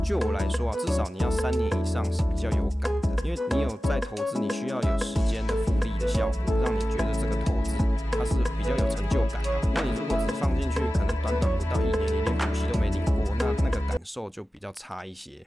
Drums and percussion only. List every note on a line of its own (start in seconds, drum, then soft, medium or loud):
0.07 shaker soft
0.21 cross-stick loud
0.21 closed hi-hat medium
0.21 shaker medium
0.39 shaker medium
0.54 cross-stick medium
0.54 shaker medium
0.72 shaker medium
0.87 closed hi-hat medium
0.87 shaker medium
1.05 shaker medium
1.20 kick medium
1.20 shaker medium
1.38 cross-stick medium
1.38 shaker medium
1.53 closed hi-hat medium
1.53 shaker medium
1.72 cross-stick medium
1.72 shaker medium
1.86 shaker medium
2.04 shaker medium
2.19 kick loud
2.19 closed hi-hat medium
2.19 shaker soft
2.37 shaker medium
2.52 kick loud
2.52 shaker medium
2.71 shaker medium
2.85 cross-stick loud
2.85 closed hi-hat medium
2.85 shaker medium
3.03 kick loud
3.03 shaker medium
3.18 cross-stick medium
3.18 shaker medium
3.36 shaker medium
3.51 cross-stick medium
3.51 closed hi-hat medium
3.51 shaker medium
3.69 shaker medium
3.84 kick medium
3.84 shaker medium
4.02 cross-stick medium
4.02 shaker medium
4.17 closed hi-hat medium
4.17 shaker medium
4.35 shaker medium
4.50 cross-stick medium
4.50 shaker medium
4.68 shaker medium
4.83 kick medium
4.83 closed hi-hat medium
4.83 shaker soft
5.01 cross-stick medium
5.01 shaker medium
5.16 kick loud
5.16 crash medium
5.16 shaker medium
5.34 shaker soft
5.49 cross-stick loud
5.49 closed hi-hat medium
5.49 shaker medium
5.67 kick loud
5.67 shaker medium
5.82 cross-stick medium
5.82 shaker medium
6.00 shaker medium
6.14 kick medium
6.14 closed hi-hat medium
6.14 shaker medium
6.33 shaker medium
6.47 kick medium
6.47 shaker medium
6.66 cross-stick medium
6.66 shaker medium
6.81 closed hi-hat medium
6.81 shaker medium
6.99 cross-stick medium
6.99 shaker medium
7.14 shaker medium
7.32 shaker medium
7.46 kick loud
7.46 closed hi-hat medium
7.46 shaker soft
7.65 shaker medium
7.79 kick loud
7.79 shaker medium
7.98 shaker soft
8.13 cross-stick loud
8.13 closed hi-hat medium
8.13 shaker medium
8.31 kick loud
8.31 shaker medium
8.45 cross-stick medium
8.45 shaker medium
8.64 shaker medium
8.78 kick medium
8.78 closed hi-hat medium
8.78 shaker medium
8.97 shaker medium
9.11 kick medium
9.11 shaker medium
9.30 shaker medium
9.44 closed hi-hat medium
9.44 shaker medium
9.63 kick medium
9.63 shaker medium
9.77 cross-stick loud
9.77 clap loud
9.77 shaker medium
9.96 shaker medium
10.10 closed hi-hat medium
10.10 shaker soft
10.29 cross-stick medium
10.29 shaker medium
10.43 kick loud
10.43 shaker medium
10.62 shaker medium
10.76 cross-stick loud
10.76 closed hi-hat medium
10.76 shaker medium
10.94 kick loud
10.94 shaker medium
11.09 cross-stick medium
11.09 shaker medium
11.28 shaker medium
11.42 kick medium
11.42 closed hi-hat medium
11.42 shaker medium
11.60 shaker medium
11.75 kick medium
11.75 shaker medium
11.93 cross-stick loud
11.93 shaker medium
12.08 closed hi-hat medium
12.08 shaker medium
12.27 cross-stick loud
12.27 shaker medium
12.41 clap medium
12.41 shaker medium
12.59 shaker medium
12.74 kick medium
12.74 closed hi-hat medium
12.74 shaker soft
12.92 shaker medium
13.07 kick loud
13.07 shaker medium
13.26 shaker medium
13.40 cross-stick loud
13.40 closed hi-hat medium
13.40 shaker medium
13.58 kick medium
13.58 shaker medium
13.73 cross-stick medium
13.73 shaker medium
13.91 shaker medium